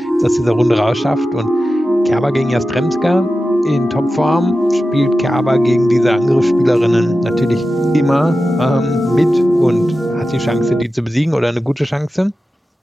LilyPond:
<<
  \new Staff \with { instrumentName = "Pipe organ" } { \time 3/4 \key bes \minor \tempo 4 = 66 ees'8 f'16 g'16 aes'8 f'16 ees'16 f'8 g'16 aes'16 | g'16 f'16 e'16 f'16 g'8 e'8 f'16 g'16 f'16 ees'16 | f'2 bes'4 | a'4 f'4 bes'4 | }
  \new Staff \with { instrumentName = "Pipe organ" } { \clef bass \time 3/4 \key bes \minor << { f'8 ees'8 des'8 c'8 aes8 bes8 | c'8 aes8 bes16 des'16 c'16 bes16 aes4 | aes8 bes16 c'16 des'8 bes16 aes16 bes8 c'16 des'16 | c'16 bes16 a16 bes16 c'8 a8 bes16 c'16 bes16 aes16 | } \\ { r2. | r2. | bes8 <aes, aes>8 <ges, ges>8 <f, f>8 <des, des>8 <ees, ees>8 | <f, f>8 <des, des>8 <ees, ees>16 <ges, ges>16 <f, f>16 <ees, ees>16 <des, des>4 | } >> }
>>